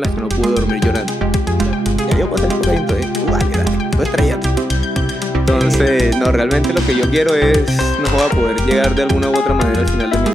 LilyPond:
<<
  \new Staff \with { instrumentName = "Grand piano" } { \time 4/4 \key f \minor \tempo 4 = 116 r1 | r1 | r1 | r2. c''4 |
bes'2 aes'8 f'4 e'8 | }
  \new Staff \with { instrumentName = "Synth arpeggio sound" } { \time 4/4 \key f \minor aes16 aes16 g'16 r16 g''16 g''16 g''16 g''16 aes16 aes16 g'16 aes'16 r16 g''16 aes16 aes'16 | aes16 aes16 g'16 r16 g''16 g''16 g''16 g''16 aes16 aes16 g'16 aes'16 r16 g''16 aes16 aes'16 | g16 g16 g'16 r16 g'''16 g'''16 g'''16 g'''16 g16 g16 g'16 g''16 r16 g'''16 g16 g''16 | g16 g16 g'16 r16 g'''16 g'''16 g'''16 g'''16 g16 g16 g'16 g''16 r16 g'''16 g16 g''16 |
aes16 aes16 g'16 r16 g''16 g''16 g''16 g''16 aes16 aes16 g'16 aes'16 r16 g''16 aes16 aes'16 | }
  \new Staff \with { instrumentName = "Synth pluck" } { \time 4/4 \key f \minor <aes f' g'>8 r16 <aes f' aes'>8 r16 <aes f' g'>8 r16 <aes f' g'>8 r16 <aes f' g'>8 r8 | <aes f' bes'>8 r16 <aes f' g'>8 r16 <aes f' g'>8 r16 <aes f' g'>8 r16 <aes f' g'>8 r8 | <c' e' g'>8 r16 <c' e' g'>8 r16 <c' e' g'>8 r16 <c' e' g'>8 r16 <c' e' g'>8 r8 | <c' e' g'>8 r16 <c' e' g'>8 r16 <c' e' g'>8 r16 <c' e' g'>8 r16 <c' e' g'>8 r8 |
<aes f' g'>8 r16 <aes f' g'>8 r16 <aes f' g'>8 r8 <aes f' g'>8. r8 <aes f' g'>16 | }
  \new Staff \with { instrumentName = "Analog synth pad" } { \clef bass \time 4/4 \key f \minor << { g'1~ | g'1~ | g'1~ | g'1 |
r1 | } \\ { <c aes f'>1~ | <c aes f'>1 | <c g e'>1~ | <c g e'>1 |
r1 | } >> }
  \new Staff \with { instrumentName = "FM bass" } { \clef bass \time 4/4 \key f \minor f,,16 r16 f,,16 r16 f,,16 r16 f,16 r8 f,,16 r16 f,16 f,,16 r16 g,,16 r16 | f,,16 r16 f,,16 r16 f,,16 r16 f,16 r8 f,,16 r16 f,16 f,,16 r16 bes,,16 r16 | c,16 r16 c,16 r16 c,16 r16 c16 r8 c,16 r16 c16 c,16 r16 bes,,16 r16 | c,16 r16 c,16 r16 c,16 r16 c16 r8 c,16 r16 c16 c,16 r16 g,,16 r16 |
f,,16 r16 f,,16 r16 f,,16 r16 f,16 r8 f,,16 r16 f,16 f,,16 r16 g,,16 r16 | }
  \new DrumStaff \with { instrumentName = "Drums" } \drummode { \time 4/4 <hh bd>8 hh16 hh16 hh8 <hh bd>16 hh16 hh8 <hh bd>16 hh16 hh8 hh16 hh16 | <hh bd>8 hh16 hh16 hh8 <hh bd>16 hh16 hh8 <hh bd>16 hh16 hh8 <hh bd>16 hh16 | <hh bd>8 hh16 hh16 hh8 <hh bd>16 hh16 hh8 <hh bd>16 hh16 hh8 hh16 hh16 | <hh bd>8 hh16 hh16 <hh sn>8 <hh bd>16 hh16 hh8 <hh bd>16 hh16 <hc hh>8 <hc hh>16 <hc hh>16 |
<hh bd>8 hh16 hh16 hh8 <hh bd>16 hh16 hh8 <hh bd>16 hh16 hh8 hh16 hh16 | }
>>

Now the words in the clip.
las que no pude dormir llorando. Claro. Ya yo pasé por ahí, entonces tú dale, dale, tú estrellate. Entonces, no, realmente lo que yo quiero es, no joda, poder llegar de alguna u otra manera al final de mis